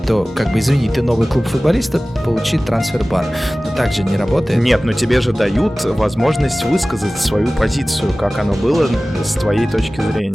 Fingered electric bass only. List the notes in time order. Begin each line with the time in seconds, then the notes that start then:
Already playing: F2
0.46 D#2
1.31 A#1
1.51 C#2
1.73 C2
1.94 A#1
2.16 G#1
3.00 D#2
3.85 G#1
4.70 G#1
5.55 A#1
6.40 F2
7.25 D#2
8.09 A#1
8.30 C#2
8.52 C2
8.73 A#1
8.94 G#1
9.78 D#2
9.99 D#2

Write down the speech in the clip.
то, как бы, извини, ты новый клуб футболиста, получи трансфер-бан. Но так же не работает. Нет, но тебе же дают возможность высказать свою позицию, как оно было с твоей точки зрения.